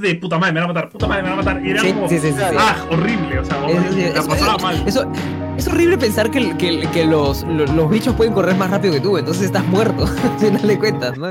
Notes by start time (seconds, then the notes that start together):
1.00 D#2 D#3 C#4 F#4 C#5, kick, closed hi-hat
1.24 D#4, snare
1.42 C#4, kick, closed hi-hat
1.66 A#4
1.84 snare, closed hi-hat
2.07 D#5
2.25 closed hi-hat
2.49 A#4
2.67 closed hi-hat
2.91 D#4, snare
3.08 C#4, snare, closed hi-hat
3.33 A#4, kick
3.50 D#3 C#4 G#4, snare, closed hi-hat
3.74 D#5, snare
3.92 closed hi-hat
4.16 A#4
4.33 F#2 D#3 F#3 A#3 D#4 F#4 A#4, kick, closed hi-hat
4.58 D#4, snare
4.75 C#4, kick, closed hi-hat
4.99 A#4
5.17 snare, closed hi-hat
5.41 D#5
5.59 kick, closed hi-hat
5.82 A#4
6.01 closed hi-hat
6.24 D#4
6.41 C#4, closed hi-hat
6.65 A#4
6.84 D#3 A#3 G#4, snare, closed hi-hat
7.07 D#5
7.25 kick, closed hi-hat
7.48 A#4
7.66 A#2 C#3 F3 A#3 C#4, kick, closed hi-hat
7.70 F4
7.90 D#4, snare
8.08 C#4, kick, closed hi-hat
8.32 A#4
8.50 snare, closed hi-hat
8.74 D#5
8.92 closed hi-hat
9.16 A#4
9.33 closed hi-hat
9.58 D#4, snare
9.75 C#4, snare, closed hi-hat
9.99 A#4, kick
10.17 C#3 A#3 G#4, snare, closed hi-hat
10.41 D#5, snare
10.58 closed hi-hat
10.83 A#4
10.99 G#2 G#3 D#4 A#4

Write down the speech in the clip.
de puta madre, me van a matar, puta madre, me van a matar. Era Sí, como, sí, sí, ah, horrible, o sea, horrible. la eso- pasaba mal. Eso, es horrible pensar que, que, los, lo- los bichos pueden correr más rápido que tú, entonces estás muerto, al final de cuentas, ¿no?